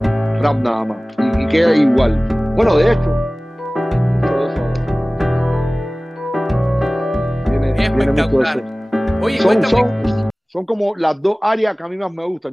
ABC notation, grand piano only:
X:1
M:4/4
L:1/16
Q:"Swing 16ths" 1/4=93
K:Edor
V:1 name="Grand piano"
[A,,A,CG]6 z [A,,A,CG]3 [A,,A,CG]4 [A,,A,CG]2 | [E,DFG]6 z [E,DFG]3 [E,DFG]4 [E,DFG]2 | [E,DFG]6 z [E,DFG]3 [E,DFG]4 [E,DFG]2 | [A,,A,CG]6 z [A,,A,CG]3 [A,,A,CG]4 [A,,A,CG]2 |]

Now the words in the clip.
Rap nada más. Y, y, queda igual. Bueno, de hecho, viene mucho de eso ahora. Viene, viene mucho de eso. Oye, son, son, son como las dos áreas que a mí más me gustan.